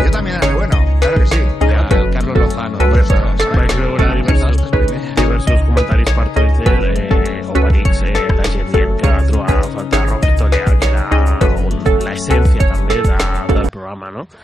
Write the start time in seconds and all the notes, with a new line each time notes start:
Already playing: C#3 C#4 D#4 G#4, impact
0.13 D#4, closed hi-hat
0.42 G#1 C#4 D#4 G#4 C#5, snare, closed hi-hat
0.72 C#2 D#4 D#5, kick, closed hi-hat
1.02 G#4 B4, snare, closed hi-hat
1.16 B1, kick
1.31 D#4 C#5, snare, closed hi-hat
1.61 C#2 C#4 D#4 G#4 D#5, closed hi-hat
1.90 F#1 F#2 C#4 F#4 A4 B4, kick, closed hi-hat
2.21 A3, closed hi-hat
2.35 F#1 C#4 F#4 A4, kick
2.50 C#4, closed hi-hat
2.80 C#2 C#4 F#4 A4 B4, closed hi-hat
2.95 kick
3.10 F#1 C#4 C#5, kick, closed hi-hat
3.39 A4, snare, closed hi-hat
3.54 E1, kick
3.69 C#4, snare, closed hi-hat
3.98 F#1 A3 C#4 F#4 A4, kick, closed hi-hat
4.28 C#2 C#3 C#4 D#4 G#4 C#5, kick, closed hi-hat
4.58 C#4, closed hi-hat
4.73 C#2 C#4 D#4 G#4 B4, kick
4.88 D#4, closed hi-hat
5.17 G#1 C#4 D#4 G#4 C#5, snare, closed hi-hat
5.47 C#2 D#4 D#5, kick, closed hi-hat
5.77 G#4 B4, snare, closed hi-hat
5.92 B1, kick
6.07 D#4 C#5, snare, closed hi-hat
6.36 C#2 C#4 D#4 G#4 D#5, closed hi-hat
6.66 F#1 F#2 C#4 F#4 A4 B4, kick, closed hi-hat
6.96 A3, closed hi-hat
7.10 F#1 C#4 F#4 A4, kick
7.26 C#4, closed hi-hat
7.55 C#2 C#4 F#4 A4 B4, closed hi-hat
7.70 kick
7.85 F#1 C#4 C#5, kick, closed hi-hat
8.15 A4, snare, closed hi-hat
8.29 E1, kick, cross-stick
8.44 C#4, snare, closed hi-hat
8.74 F#1 A3 C#4 F#4 A4, kick, closed hi-hat
9.03 C#2 C#3 C#4 D#4 G#4 C#5, kick, closed hi-hat, shaker
9.19 shaker
9.33 C#4, closed hi-hat
9.48 C#2 C#4 D#4 G#4 B4, kick, shaker
9.63 D#4, closed hi-hat, shaker
9.78 shaker
9.93 G#1 C#4 D#4 G#4 C#5, snare, closed hi-hat, shaker
10.08 shaker
10.22 C#2 D#4 D#5, kick, closed hi-hat, shaker
10.37 shaker
10.52 G#4 B4, snare, closed hi-hat
10.67 B1, kick, shaker
10.82 D#4 C#5, snare, closed hi-hat, shaker
10.97 shaker
11.11 C#2 C#4 D#4 G#4 D#5, closed hi-hat
11.26 shaker
11.41 F#1 F#2 C#4 F#4 A4 B4, kick, closed hi-hat, shaker
11.57 shaker
11.71 A3, closed hi-hat
11.86 F#1 C#4 F#4 A4, kick, shaker
12.01 C#4, closed hi-hat, shaker
12.16 shaker
12.30 C#2 C#4 F#4 A4 B4, closed hi-hat, shaker
12.45 kick, shaker
12.60 F#1 C#4 C#5, kick, closed hi-hat, shaker
12.74 shaker
12.90 A4, snare, closed hi-hat
13.04 E1, kick, shaker
13.19 C#4, snare, closed hi-hat, shaker
13.35 shaker
13.49 F#1 A3 C#4 F#4 A4, kick, closed hi-hat, high timbale
13.64 high timbale, shaker